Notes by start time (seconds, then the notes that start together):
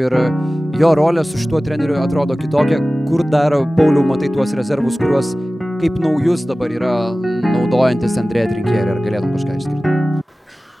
0.13 D#3 F#3 C#4 F#4 A#4
0.74 F#3
1.36 A#2
1.79 C#4
1.96 F3
2.39 D#3
2.58 C#3 G#3 B3 D#4 B4
3.18 D#3
3.59 E3
3.78 F#3 C#4 D#4 G#4
4.38 G#3
4.80 A#3
4.99 B2 F#3 D#4 F#4 A#4
5.60 F#3
6.02 F#4
6.21 B2
6.62 D#4
6.81 F#3
7.24 F#4
7.43 F3 G#3 D#4 F4 G#4
8.03 G#3
8.45 F4
8.64 A#2 F#3 F#4 G#4
9.23 C#3
9.65 D3
9.84 D#3 F#3 C#4 F#4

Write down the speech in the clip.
ir jo rolė su šituo treneriu atrodo kitokia. Kur dar, Pauliau, matai tuos rezervus, kuriuos kaip naujus dabar yra naudojantis Andrėja Trinkierį, ar galėtum kažką išskirti?